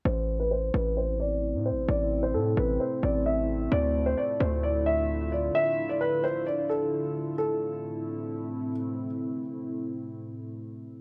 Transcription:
<<
  \new Staff \with { instrumentName = "Grand piano" } { \time 4/4 \key a \minor \tempo 4 = 131 c''8. b'16 c''8 b'8 c''8 d''4 c''8 | d''8. c''16 a'8 b'8 c''8 d''8 e''4 | d''8. c''16 d''8 c''8 d''8 e''4 d''8 | e''8. d''16 b'8 c''8 d''8 a'4. |
a'2. r4 | r1 | }
  \new Staff \with { instrumentName = "Ambient pad" } { \time 4/4 \key a \minor << { <c' e'>1~ | <c' e'>1 | <d e' f'>1~ | <d e' f'>1 |
<a, a c' e'>1~ | <a, a c' e'>1 | } \\ { a1~ | a1~ | a1~ | a1 |
r1 | r1 | } >> }
  \new Staff \with { instrumentName = "808-style bass" } { \clef bass \time 4/4 \key a \minor a,,4. a,,4.~ a,,16 a,16. a,,16. | a,,4 a,8 a,,8 r8 a,,4. | d,4 r8 d,2~ d,8 | r1 |
r1 | r1 | }
>>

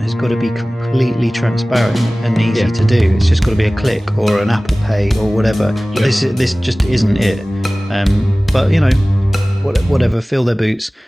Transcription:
<<
  \new Staff \with { instrumentName = "Cello section" } { \clef bass \time 4/4 \key f \dorian \tempo 4 = 71 bes,8. bes,8. bes,8 bes,4. g,8 | aes,8. aes,8. aes,8 aes,4. f,8 | g,8. g,8. g,8 g,4. f,8 | }
  \new DrumStaff \with { instrumentName = "Drums" } \drummode { \time 4/4 r4 r4 sn16 sn8 tommh16 r16 toml16 tomfh16 tomfh16 | <hh bd>8 hh8 <hh ss>8 <hh bd>8 <hh bd>8 hh16 ss16 <hh ss>8 hh8 | <hh bd>8 hh8 <hh ss>8 <hh bd>8 <hh bd>8 <hh bd>8 <hh ss>8 <hh bd>8 | }
>>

